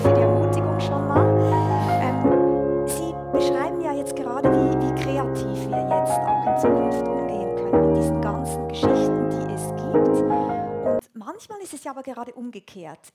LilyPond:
<<
  \new Staff \with { instrumentName = "Upright piano" } { \time 6/8 \key des \major \tempo 4. = 55 << { r2 bes''16 aes''16 f''8 | r2. | r4. r16 <ees'' ges''>16 <ees'' ges'' bes''>16 <f'' aes''>16 aes''16 <ees'' ges''>16~ | <ees'' ges''>16 r2 r8. |
r2 <f'' aes''>16 f''8 <c'' ees''>16 | } \\ { <des' f' aes' des''>4 r8 <ees' ges' aes' c''>4 r8 | <des' f' aes' ces'' c''>4 r8 <des' f' aes' c''>4 r8 | <ees' ges' aes' c''>4 r2 | <c' des' f' aes' bes'>4 r8 <des' ees' g' bes'>4 r8 |
<c' ees' aes' bes' c''>4 r8 <ces' c' ees' aes' bes'>4 r8 | } >> }
  \new Staff \with { instrumentName = "Upright piano" } { \clef bass \time 6/8 \key des \major <aes,, aes,>4. <aes,, aes,>4. | <des, des>2. | <c, c>2. | <bes,, bes,>4. <ees, ees>4. |
<aes,, aes,>2. | }
>>